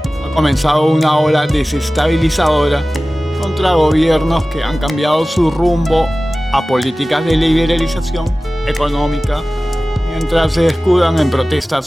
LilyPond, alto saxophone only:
\new Staff \with { instrumentName = "Alto saxophone" } { \time 4/4 \key cis \minor \tempo 4 = 62 cis''8 b'16 cis''16 b'8 cis''16 a'16 b'4 gis'4 | cis''8 cis''16 b'16 cis''8. r16 e''8 fis''8 fis'4 | \tuplet 3/2 { cis''8. r16 a'8~ } a'8 gis'2 fis'8 | }